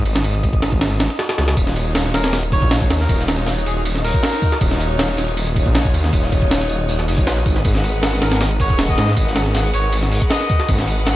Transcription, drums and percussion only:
0.06 ride
0.16 snare, ride
0.24 ride
0.35 ride
0.43 kick, ride
0.53 kick
0.62 snare, ride
0.72 kick
0.81 snare, ride
0.91 snare
1.00 snare, ride
1.10 snare
1.19 snare, ride
1.29 snare, ride
1.38 snare, ride
1.48 snare, ride
1.57 kick, ride, tambourine
1.67 snare
1.76 ride, tambourine
1.95 snare, ride, tambourine
2.05 snare
2.14 snare, ride, tambourine
2.24 snare, closed hi-hat, ride
2.33 snare, ride, tambourine
2.43 ride
2.52 kick, ride, tambourine
2.62 kick
2.71 snare, ride, tambourine
2.81 kick, closed hi-hat
2.90 snare, ride, tambourine
3.00 snare
3.09 kick, ride, tambourine
3.19 snare
3.28 snare, ride, tambourine
3.38 snare
3.47 snare, ride, tambourine
3.58 closed hi-hat
3.66 ride, tambourine
3.85 ride, tambourine
3.95 snare, closed hi-hat
4.04 open hi-hat, ride
4.14 kick, closed hi-hat
4.23 snare, ride, tambourine
4.33 snare
4.42 kick, ride, tambourine
4.52 snare
4.61 kick, ride, tambourine
4.71 snare
4.80 ride, tambourine
4.99 snare, ride, tambourine
5.09 snare
5.17 snare, ride, tambourine
5.28 closed hi-hat
5.37 ride, tambourine
5.47 ride
5.56 kick, ride, tambourine
5.66 kick
5.75 snare, ride, tambourine
5.85 kick, closed hi-hat
5.94 ride, tambourine
6.04 snare
6.13 kick, ride, tambourine
6.23 snare
6.32 kick, ride, tambourine
6.42 kick
6.51 snare, ride, tambourine
6.61 snare, closed hi-hat
6.69 ride, tambourine
6.89 ride, tambourine
6.99 snare, closed hi-hat
7.08 open hi-hat, ride
7.18 kick, closed hi-hat
7.27 snare, ride, tambourine
7.37 snare
7.46 kick, ride, tambourine
7.56 snare
7.65 kick, ride, tambourine
7.75 snare
7.84 ride, tambourine
8.03 snare, ride, tambourine
8.13 snare
8.22 snare, ride, tambourine
8.32 snare, closed hi-hat, ride
8.41 snare, ride, tambourine
8.51 ride
8.60 kick, ride, tambourine
8.70 kick
8.79 snare, ride, tambourine
8.89 kick, closed hi-hat
8.98 snare, ride, tambourine
9.07 snare
9.17 kick, ride, tambourine
9.28 snare
9.36 snare, ride, tambourine
9.46 snare
9.54 snare, ride, tambourine
9.65 closed hi-hat
9.74 ride, tambourine
9.93 ride, tambourine
10.03 snare, closed hi-hat
10.12 open hi-hat, ride
10.21 kick, closed hi-hat
10.30 snare, ride, tambourine
10.41 snare
10.49 kick, ride, tambourine
10.60 snare
10.68 kick, ride, tambourine
10.79 snare
10.88 ride, tambourine
11.07 snare, ride, tambourine

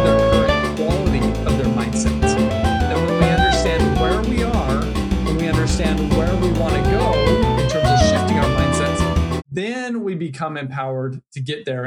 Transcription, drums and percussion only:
0.05 cross-stick
0.19 ride
0.32 kick, cross-stick, ride
0.48 kick, ride
0.63 cross-stick
0.77 ride
0.90 kick, cross-stick, ride
1.06 kick, ride
1.21 cross-stick
1.35 ride
1.48 kick, cross-stick, ride
1.64 kick, ride
1.79 cross-stick
1.93 ride
2.06 kick, cross-stick, ride
2.22 kick, ride
2.37 cross-stick
2.51 ride
2.64 kick, cross-stick, ride
2.80 kick, ride
2.95 cross-stick
3.08 ride
3.22 kick, cross-stick, ride
3.38 kick, ride
3.53 cross-stick
3.66 ride
3.79 kick, cross-stick, ride
3.95 kick, ride
4.10 cross-stick
4.24 ride
4.37 kick, cross-stick, ride
4.53 kick, ride
4.68 cross-stick
4.82 ride
4.95 kick, cross-stick, ride
5.11 kick, ride
5.26 cross-stick
5.39 ride
5.53 kick, cross-stick, ride
5.69 kick, ride
5.84 cross-stick
5.97 ride
6.11 kick, cross-stick, ride
6.27 kick, ride
6.42 cross-stick
6.55 ride
6.69 kick, cross-stick, ride
6.84 kick, ride
6.99 cross-stick
7.13 ride
7.26 kick, cross-stick, ride
7.42 kick, ride
7.57 cross-stick
7.71 ride
7.84 kick, cross-stick, ride
8.00 kick, ride
8.15 cross-stick
8.28 ride
8.42 kick, cross-stick, ride
8.58 kick, ride
8.73 cross-stick
8.86 ride
9.00 kick, cross-stick, ride
9.16 kick, ride
9.31 cross-stick

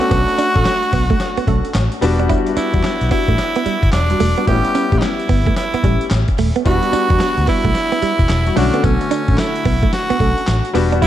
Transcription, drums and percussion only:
0.01 closed hi-hat
0.11 kick, closed hi-hat, tambourine, cowbell
0.28 closed hi-hat
0.38 closed hi-hat, tambourine
0.56 kick, closed hi-hat
0.65 snare, clap, closed hi-hat, tambourine, cowbell
0.83 closed hi-hat
0.93 kick, open hi-hat, tambourine
1.10 kick, closed hi-hat
1.20 snare, closed hi-hat, tambourine, cowbell
1.37 closed hi-hat
1.47 kick, closed hi-hat
1.65 closed hi-hat
1.74 snare, clap, closed hi-hat, tambourine, cowbell
1.92 closed hi-hat
2.02 open hi-hat, tambourine
2.19 closed hi-hat
2.29 kick, closed hi-hat, tambourine, cowbell
2.47 closed hi-hat
2.57 closed hi-hat, tambourine
2.74 kick, closed hi-hat
2.83 snare, clap, closed hi-hat, tambourine, cowbell
3.01 closed hi-hat
3.11 kick, open hi-hat, tambourine
3.28 kick, closed hi-hat
3.38 snare, closed hi-hat, tambourine, cowbell
3.56 closed hi-hat
3.66 closed hi-hat
3.83 kick, closed hi-hat
3.92 snare, clap, closed hi-hat, tambourine, cowbell
4.10 closed hi-hat
4.20 open hi-hat, tambourine
4.38 closed hi-hat
4.47 kick, closed hi-hat, tambourine, cowbell
4.65 closed hi-hat
4.75 closed hi-hat, tambourine
4.92 kick, closed hi-hat
5.02 snare, clap, closed hi-hat, tambourine, cowbell
5.19 closed hi-hat
5.29 kick, open hi-hat, tambourine
5.46 kick, closed hi-hat
5.56 snare, closed hi-hat, tambourine, cowbell
5.74 closed hi-hat
5.84 kick, closed hi-hat
6.01 closed hi-hat
6.11 snare, clap, closed hi-hat, tambourine, cowbell
6.28 kick, closed hi-hat
6.38 open hi-hat, tambourine
6.56 closed hi-hat
6.65 kick, closed hi-hat, tambourine
6.83 closed hi-hat
6.93 closed hi-hat, tambourine
7.10 kick, closed hi-hat
7.20 snare, clap, closed hi-hat, tambourine
7.38 closed hi-hat
7.47 kick, open hi-hat, tambourine
7.65 kick, closed hi-hat
7.75 snare, closed hi-hat, tambourine
7.92 closed hi-hat
8.02 closed hi-hat
8.19 kick, closed hi-hat
8.29 snare, clap, closed hi-hat, tambourine
8.47 closed hi-hat
8.57 open hi-hat, tambourine
8.74 closed hi-hat
8.84 kick, closed hi-hat, tambourine
9.01 closed hi-hat
9.11 closed hi-hat, tambourine
9.28 kick, closed hi-hat
9.38 snare, clap, closed hi-hat, tambourine
9.56 closed hi-hat
9.65 kick, open hi-hat, tambourine
9.83 kick, closed hi-hat
9.93 snare, closed hi-hat, tambourine
10.10 closed hi-hat
10.20 kick, closed hi-hat
10.38 closed hi-hat
10.47 snare, clap, closed hi-hat, tambourine
10.65 closed hi-hat
10.75 open hi-hat, tambourine
10.92 closed hi-hat
11.02 kick, closed hi-hat, tambourine

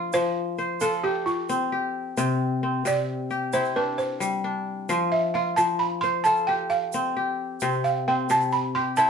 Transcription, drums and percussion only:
0.13 shaker
0.58 shaker
0.80 shaker
0.93 shaker
1.27 shaker
1.49 shaker
2.17 shaker
2.86 shaker
3.30 shaker
3.53 shaker
3.65 shaker
3.98 shaker
4.21 shaker
4.89 shaker
5.57 shaker
6.03 shaker
6.24 shaker
6.36 shaker
6.70 shaker
6.92 shaker
7.60 shaker
7.84 shaker
8.29 shaker
8.41 shaker
8.52 shaker
8.97 shaker

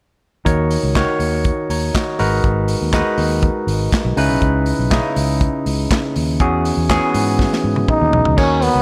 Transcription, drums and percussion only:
0.46 kick, closed hi-hat
0.71 open hi-hat
0.95 kick, snare, clap
1.20 open hi-hat
1.44 kick, closed hi-hat
1.70 open hi-hat
1.95 kick, snare, clap, closed hi-hat
2.19 open hi-hat
2.44 kick, closed hi-hat
2.68 open hi-hat
2.93 kick, snare, clap, closed hi-hat
3.18 open hi-hat
3.42 kick, closed hi-hat
3.68 open hi-hat
3.92 kick, snare, clap, closed hi-hat
4.17 open hi-hat
4.42 kick, closed hi-hat
4.66 open hi-hat
4.91 kick, snare, clap, closed hi-hat
5.16 open hi-hat
5.41 kick, closed hi-hat
5.66 open hi-hat
5.91 kick, snare, clap, closed hi-hat
6.16 open hi-hat
6.40 kick, closed hi-hat
6.65 open hi-hat
6.90 kick, snare, clap, closed hi-hat
7.14 open hi-hat
7.39 kick, snare
7.53 snare
7.76 high tom
7.88 kick, mid tom
8.13 floor tom
8.25 floor tom
8.38 kick, crash
8.62 open hi-hat

